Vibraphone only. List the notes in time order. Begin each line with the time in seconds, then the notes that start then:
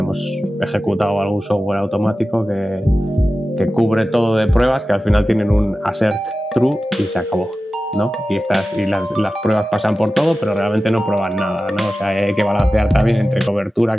0.03 D5
0.23 C5
0.44 A#4
0.84 A4
1.25 G5
1.45 D#5
1.65 D5
1.85 C5
2.87 G5
3.07 D#5
3.27 D5
3.47 C5
3.68 A#4
4.08 A4
4.49 G5
4.69 D#5
4.89 D5
5.10 C5
6.11 G5
6.31 D#5
6.52 D5
6.72 C5
6.92 A#4
7.33 A4
7.73 G5
7.94 D#5
8.14 D5
8.34 C5
8.54 D5
9.35 G5
9.56 D#5
9.76 D5
9.96 C5
10.16 A#4
10.57 A4
10.98 G5
11.18 D#5
11.38 D5
11.58 C5
12.60 C5
12.80 D#5
13.00 D5
13.21 C5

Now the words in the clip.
hemos ejecutado algún software automático que, cubre todo de pruebas, que al final tienen un assert true y se acabó, ¿no? Y, estas, y las, pruebas pasan por todo, pero realmente no prueban nada, ¿no? O sea, hay que balancear también entre cobertura